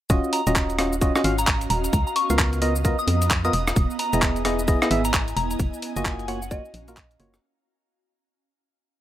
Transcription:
0.10 D#1 C#4 F4 F#4 D#5, kick, closed hi-hat, shaker
0.14 F#4
0.24 D#5, shaker
0.30 F5 A#5, open hi-hat
0.47 D#1 C#4 F4 F#4 D#5, closed hi-hat, shaker
0.56 kick, clap, shaker
0.70 closed hi-hat, shaker
0.79 C#4 F4 F#4 D#5, cross-stick, open hi-hat
0.93 shaker
1.01 C#4 F4 F#4 D#5, kick, closed hi-hat, shaker
1.16 C#4 F4 F#4 D#5, cross-stick, shaker
1.24 G#1 C#4 F4 F#4 F5, open hi-hat
1.38 A#5, closed hi-hat, shaker
1.47 A#5, kick, clap, shaker
1.61 closed hi-hat, shaker
1.70 D#1 A#5, open hi-hat
1.84 A#5, closed hi-hat, shaker
1.93 C#2 B3 A#5, kick, closed hi-hat, shaker
2.07 A#5, shaker
2.16 C#6, open hi-hat
2.30 C#2 B3 F4 A#4 F5, closed hi-hat, shaker
2.39 kick, clap, shaker
2.53 closed hi-hat, shaker
2.58 B3 F4 A#4 D#5 A#5, open hi-hat
2.76 shaker
2.85 B3 F4 A#4 D#5, kick, closed hi-hat, shaker
2.99 D#6, shaker
3.07 F2, open hi-hat
3.22 closed hi-hat, shaker
3.30 kick, clap, shaker
3.45 B3 F4 A#4 D#5 D#6, closed hi-hat, shaker
3.53 E1 D#6, open hi-hat
3.68 E4, cross-stick, closed hi-hat, shaker
3.76 E1, kick, closed hi-hat, shaker
3.90 shaker
3.99 A#5, open hi-hat
4.13 E1 B3 E4 G#4 D#5, closed hi-hat, shaker
4.21 G#5, kick, clap, shaker
4.36 closed hi-hat, shaker
4.45 B3 E4 G#4 D#5, cross-stick, open hi-hat
4.59 shaker
4.68 B3 E4 G#4 D#5, kick, closed hi-hat, shaker
4.82 B3 E4 G#4 D#5, cross-stick, shaker
4.91 G#1 B3 E4 G#4 E5, open hi-hat
5.05 A#5, closed hi-hat, shaker
5.14 kick, clap, shaker
5.28 closed hi-hat, shaker
5.36 E1 A#5, open hi-hat
5.51 A#5, closed hi-hat, shaker
5.59 F#1 C#4, kick, closed hi-hat, shaker
5.74 shaker
5.82 open hi-hat
5.92 F#4
5.96 F#1 A#3 F4 F#4 D#5 F5 G#5, closed hi-hat, shaker
6.05 kick, clap, shaker
6.19 closed hi-hat, shaker
6.28 A#3 F4 F#4 C#5 F#5, open hi-hat
6.42 F#5, shaker
6.51 A#3 F4 F#4 C#5 D#5, kick, closed hi-hat, shaker
6.65 shaker
6.74 A#1, open hi-hat
6.88 A#3 F4 F#4 A#4, closed hi-hat, shaker
6.97 kick, clap, shaker
7.11 closed hi-hat, shaker
7.20 F#1 A#3 F4 F#4 C#5, open hi-hat
7.34 cross-stick, closed hi-hat, shaker

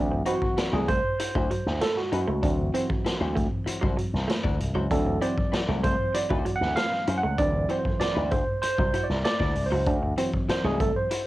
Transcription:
Already playing: D2 E3 F#3 C4
0.12 muted clean electric guitar stroke
0.26 C4 E4 F#4 C5, closed hi-hat
0.42 muted slap bass stroke, kick
0.57 E4 F#4 D5, muted slap bass stroke, muted clean electric guitar stroke, snare, closed hi-hat
0.73 C2 A3 E4 F#4 G#4 D5
0.88 A3 C5, kick, closed hi-hat
1.19 E4 F#4 C5, muted clean electric guitar stroke, closed hi-hat
1.35 D2 F#3 E4 F#4 C5, kick
1.50 F#3, closed hi-hat
1.66 D2, snare
1.81 A3 A4, snare, closed hi-hat
1.97 F#4, snare
2.12 F#2 E4 F#4 C5, muted clean electric guitar stroke, closed hi-hat
2.27 C#2 A3
2.43 D2 E3 F#3 C4 D4, kick, closed hi-hat
2.74 C4 E4 F#4 C5, closed hi-hat
2.90 muted clean electric guitar stroke, muted slap bass stroke, kick
3.05 E4 F#4 C5, muted slap bass stroke, snare, closed hi-hat
3.20 D2 E4 F#4 C5
3.35 A3, kick, closed hi-hat
3.66 E4 F#4 C5, muted clean electric guitar stroke, muted slap bass stroke, closed hi-hat
3.81 C2 F#3 E4 F#4 C5, kick
3.97 F#3, closed hi-hat
4.13 C2, snare
4.28 A3, snare, closed hi-hat
4.43 D2 E4 F#4 D5, muted clean electric guitar stroke, kick
4.60 C2, closed hi-hat
4.75 C#2 F#3 E4 F#4 C5
4.90 D2 E3 F#3 C4 D4 A4, kick, closed hi-hat
5.06 muted clean electric guitar stroke
5.21 C4 E4 F#4 C5 D5, closed hi-hat
5.37 muted slap bass stroke, kick
5.52 E4 F#4 D5, muted slap bass stroke, muted clean electric guitar stroke, snare, closed hi-hat
5.68 C2 A3 E4 F#4 D5
5.83 A3 C5, kick, closed hi-hat
6.14 E4 F#4 C5 D5, muted clean electric guitar stroke, closed hi-hat
6.30 D2 F#3 E4 F#4 C5, kick
6.45 F#3, closed hi-hat
6.56 F#5
6.61 D2, snare
6.76 A3 F5, snare, closed hi-hat
6.92 snare
7.07 F#2 E4 F#4 C5, muted clean electric guitar stroke, closed hi-hat
7.18 F#5
7.23 C#2 A3
7.38 D2 E3 F#3 C4 D4 D5, kick, closed hi-hat
7.69 C4 E4 F#4 C5, closed hi-hat
7.79 C5
7.85 muted slap bass stroke, muted clean electric guitar stroke, kick
8.00 E4 F#4 C5 D5, muted slap bass stroke, snare, closed hi-hat
8.15 D2 E4 F#4 C5
8.31 A3 C5, kick, closed hi-hat
8.62 C5, muted clean electric guitar stroke, muted slap bass stroke, closed hi-hat
8.78 C2 F#3, kick
8.94 F#3 E4 F#4 C5, closed hi-hat
9.04 D5
9.09 C2, snare
9.24 A3 D5, snare, closed hi-hat
9.40 D2 E4 F#4 D5, muted clean electric guitar stroke, kick, snare
9.55 C2, open hi-hat
9.66 C5
9.71 C#2 F#3 E4 F#4 C5
9.86 D2 D4, kick, closed hi-hat
10.03 muted clean electric guitar stroke
10.17 E3 F#3 C4 E4 F#4 C5, closed hi-hat
10.33 muted slap bass stroke, kick
10.48 E4 F#4 C5 D5, muted slap bass stroke, muted clean electric guitar stroke, snare, closed hi-hat
10.64 C2 A3 E4 F#4 G#4 D5
10.80 A3 A4, kick, closed hi-hat
10.96 C5
11.11 E4 F#4 C5, muted clean electric guitar stroke, closed hi-hat

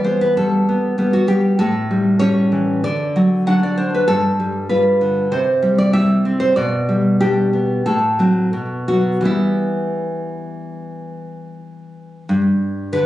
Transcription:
Already playing: E3 G3
0.04 B3 C5
0.21 B4
0.37 G3 A4
0.69 B3
0.98 G3 B3
1.13 F#4
1.27 G3 G4
1.59 A2 A4
1.91 G3
2.19 G3 C#4 C#5
2.52 E3
2.84 D3 D5
3.16 F#3
3.47 F#3 D4 F#5
3.63 D5
3.77 D4 C5
3.94 B4
4.08 G2 A4
4.40 G3
4.69 G3 F4 B4
5.01 D3
5.32 C3 C5
5.62 G3
5.78 D5
5.93 G3 E4 E5
6.25 C4
6.40 C5
6.56 B2 D5
6.89 G3
7.20 G3 D4 G4
7.53 B3
7.86 A2 A4
8.19 F#3 C4
8.53 B2
8.88 F#3 B3 F#4
9.21 E3 G3 B3
9.25 E4
12.29 G2
12.93 D3 B4

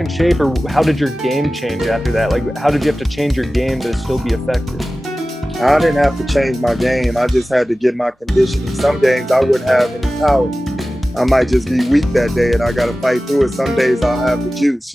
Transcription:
Already playing: E3 A3 C#4 F#4 A4 E5 F#5 A5 B5
0.06 C#4 E4, floor tom
0.19 A1, floor tom
0.30 B1 D3 A3 B3 F#4, kick, closed hi-hat
0.44 closed hi-hat
0.56 kick, closed hi-hat
0.69 B1, snare, closed hi-hat
0.81 D2, snare
0.95 closed hi-hat
1.06 G4, closed hi-hat
1.19 A4, closed hi-hat
1.31 closed hi-hat
1.44 E2
1.56 closed hi-hat
1.69 F#2, closed hi-hat
1.79 A#1 D3 A#3 C4 G#4 A#4, snare
2.05 G1 G4, kick, open hi-hat
2.19 closed hi-hat
2.29 A1 E3 A3 D4 G4, kick, closed hi-hat
2.56 closed hi-hat
2.68 A1, snare, closed hi-hat
2.80 A1, snare
2.94 closed hi-hat
3.05 kick, closed hi-hat
3.18 closed hi-hat
3.30 kick, closed hi-hat
3.43 D2, closed hi-hat
3.55 E5, kick, closed hi-hat
3.68 G1, closed hi-hat
3.80 G5, snare
3.93 A1, kick
4.04 E1 B5, open hi-hat
4.18 F#1, closed hi-hat
4.29 E1 E3 B3 D4 G4, kick, closed hi-hat
4.54 kick, closed hi-hat
4.67 E1, closed hi-hat
4.79 F#1, snare
5.04 F#4, closed hi-hat
5.17 E4, closed hi-hat
5.29 closed hi-hat
5.42 G1
5.54 F#4, snare, closed hi-hat
5.67 A1, closed hi-hat
5.79 F1 F3 B3 D4 F4 G#4, snare
5.93 closed hi-hat
6.03 A#1, kick, open hi-hat
6.17 D#4, closed hi-hat
6.29 B1 D#3 B3 C#4 A4, kick, closed hi-hat
6.54 closed hi-hat
6.67 B1, snare, closed hi-hat
6.78 B1, snare
7.04 kick, open hi-hat
7.17 closed hi-hat
7.29 kick, crash
8.28 C2 A#2 F3 C4 D4 G4, kick, crash
8.42 closed hi-hat
8.53 kick, closed hi-hat
8.67 C2, snare, closed hi-hat
8.78 D2 G3, snare
9.04 A3, closed hi-hat
9.17 closed hi-hat
9.28 closed hi-hat
9.42 F2
9.53 snare, closed hi-hat
9.66 G2 A#3, closed hi-hat
9.79 snare
10.03 A#1 D4, kick, open hi-hat
10.16 closed hi-hat
10.27 C2 F3 A#3 C4 D4 E4, kick, closed hi-hat
10.53 closed hi-hat
10.66 C2, closed hi-hat
10.78 D2, snare
11.03 kick, closed hi-hat
11.16 closed hi-hat
11.28 kick, closed hi-hat
11.41 D2
11.53 kick, snare, closed hi-hat
11.66 F2, closed hi-hat
11.79 snare
11.91 C2
12.02 F1 F3 A3 C4 D4 G4, kick, open hi-hat
12.16 G1, closed hi-hat
12.27 F1, closed hi-hat
12.41 closed hi-hat
12.53 kick, closed hi-hat
12.66 F1, snare, closed hi-hat
12.77 A1 G3, snare
13.03 A3, closed hi-hat
13.15 closed hi-hat
13.27 closed hi-hat
13.41 C2
13.52 F3 G3 C4 D4 A4, closed hi-hat
13.65 D2 A#3, closed hi-hat
13.78 snare
14.02 A#1 F3 A#3 C4 D4 G4, kick, open hi-hat
14.15 closed hi-hat
14.27 A#1, closed hi-hat
14.40 closed hi-hat
14.52 closed hi-hat

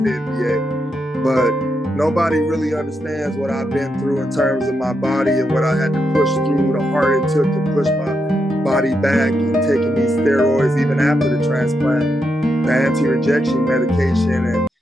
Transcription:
0.06 D3
0.27 C4
0.49 C5
0.70 C4
0.92 D3
1.14 C4
1.37 C5
1.61 C4
1.84 G2
2.07 A#3
2.30 A#4
2.54 A#3
2.77 G4
3.01 A#3
3.25 G3
3.48 A#3
3.71 C3
3.94 G3
4.16 D#4
4.38 D#5
4.61 G4
4.83 G3
5.04 D#4
5.26 D#5
5.49 D#3
5.71 G3
5.93 C4
6.15 C5
6.36 G4
6.58 G3
6.80 C4
7.02 C5
7.23 D#3
7.44 G3
7.66 D#4
7.86 D#5
8.07 G4
8.29 G3
8.50 D#4
8.72 D#5
8.92 G2
9.13 A#3
9.32 D#4
9.54 D#5
9.76 A#4
9.96 A#3
10.18 D#4
10.39 D#5
10.58 D3
10.78 A#3
11.00 D4
11.21 D5
11.40 A#4
11.61 A#3
11.80 D4
12.01 D5
12.22 D#3
12.43 A#3
12.64 C4
12.86 C5
13.05 A#4
13.26 A#3
13.47 C4
13.67 C5
13.89 F2
14.11 A3
14.33 C4
14.54 C5

